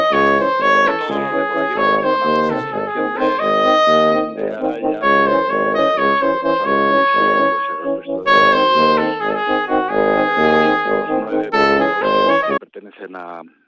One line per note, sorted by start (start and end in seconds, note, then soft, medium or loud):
0.00 0.14 D#5 loud
0.11 0.37 C#2 loud
0.11 0.37 C#5 loud
0.37 0.46 E3 medium
0.37 0.46 C#4 medium
0.37 0.63 C5 loud
0.59 0.85 G#1 medium
0.59 0.89 C#5 loud
0.83 0.94 E3 medium
0.83 0.93 C#4 soft
0.88 1.09 A4 medium
1.08 1.21 C#2 loud
1.08 1.79 G#4 medium
1.31 1.40 E3 medium
1.31 1.41 C#4 medium
1.53 1.62 E3 medium
1.53 1.63 C#4 medium
1.75 2.01 G#1 loud
1.75 1.96 C#5 loud
1.96 2.05 C#5 medium
2.02 2.11 D#3 medium
2.02 2.11 C4 medium
2.02 2.51 C5 medium
2.24 2.50 D#2 medium
2.49 2.58 D#3 medium
2.49 2.60 C4 medium
2.49 2.74 A4 medium
2.70 2.84 G#1 medium
2.70 2.79 G#4 medium
2.77 2.89 A4 medium
2.87 3.19 G#4 medium
2.96 3.04 D#3 medium
2.96 3.05 C4 medium
3.17 3.28 D#3 medium
3.17 3.26 C4 medium
3.17 3.41 C5 medium
3.39 3.66 G#1 medium
3.39 4.34 D#5 loud
3.64 3.74 D#3 medium
3.64 3.73 C4 medium
3.87 4.13 D#2 loud
4.12 4.22 D#3 medium
4.12 4.21 C4 medium
4.35 4.48 G#1 loud
4.59 4.69 D#3 medium
4.59 4.68 C4 medium
4.81 4.91 D#3 medium
4.81 4.89 C4 medium
5.02 5.29 C#2 loud
5.02 5.28 C#5 loud
5.26 5.38 E3 medium
5.26 5.37 C#4 medium
5.26 5.51 C5 medium
5.50 5.76 G#1 loud
5.50 5.74 C#5 medium
5.74 5.84 E3 medium
5.74 5.85 C#4 medium
5.74 5.99 D#5 medium
5.97 6.11 C#2 loud
5.97 6.23 C#5 loud
6.21 6.31 E3 medium
6.21 6.30 C#4 medium
6.21 6.43 C5 medium
6.42 6.52 E3 medium
6.42 6.51 C#4 medium
6.42 6.66 C5 medium
6.65 6.91 C#2 medium
6.65 8.06 C#5 loud
6.89 6.98 E3 soft
6.89 7.00 C#4 medium
7.13 7.39 G#1 medium
7.38 7.46 E3 medium
7.38 7.47 C#4 medium
7.84 7.94 E3 soft
7.84 7.92 C#4 medium
8.06 8.16 E3 medium
8.06 8.15 C#4 medium
8.27 8.54 G#1 loud
8.27 8.54 C#5 loud
8.53 8.63 D#3 medium
8.53 8.63 C4 medium
8.53 8.99 C5 loud
8.75 9.01 D#2 loud
8.97 9.09 D#3 medium
8.97 9.10 C4 medium
8.97 9.22 A4 medium
9.20 9.35 G#1 medium
9.20 9.31 G#4 medium
9.29 9.36 A4 medium
9.35 9.67 G#4 loud
9.47 9.56 D#3 medium
9.47 9.57 C4 medium
9.67 9.78 D#3 medium
9.67 9.79 C4 medium
9.67 9.91 F#4 medium
9.89 10.16 G#1 loud
9.89 11.30 G#4 loud
10.15 10.24 D#3 medium
10.15 10.25 C4 medium
10.37 10.63 D#2 loud
10.63 10.72 D#3 medium
10.63 10.73 C4 medium
10.85 10.98 G#1 loud
11.08 11.17 D#3 medium
11.08 11.19 C4 medium
11.30 11.39 D#3 medium
11.30 11.39 C4 medium
11.53 11.79 C#2 loud
11.53 11.76 A4 loud
11.77 11.86 E3 medium
11.77 11.86 C#4 medium
11.77 12.04 G#4 medium
12.00 12.26 G#1 loud
12.00 12.31 C5 loud
12.25 12.33 E3 medium
12.25 12.34 C#4 medium
12.29 12.42 C#5 medium
12.43 12.52 D#5 medium
12.48 12.58 C#2 medium
12.48 12.58 C#5 loud